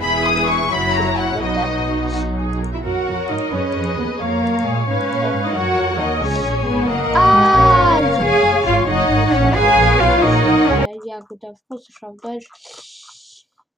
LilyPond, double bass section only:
\new Staff \with { instrumentName = "Double bass section" } { \clef bass \time 6/8 \key b \major \tempo 4. = 89 e,,4. fis,,4. | b,,2~ b,,8 r8 | \key fis \major fis,8 eis,8 gis,8 fis,8 eis,8 dis,8 | eis,8 fis,8 ais,8 gis,8 ais,8 gis,8 |
fis,8 eis,8 dis,8 cis,8 ais,,8 gis,,8 | fis,,8 ais,,8 gis,,8 ais,,8 gis,,8 fis,,8 | eis,,8 fis,,8 gis,,8 fis,,8 gis,,8 ais,,8 | gis,,8 ais,,8 b,,8 ais,,8 b,,8 cis,8 | }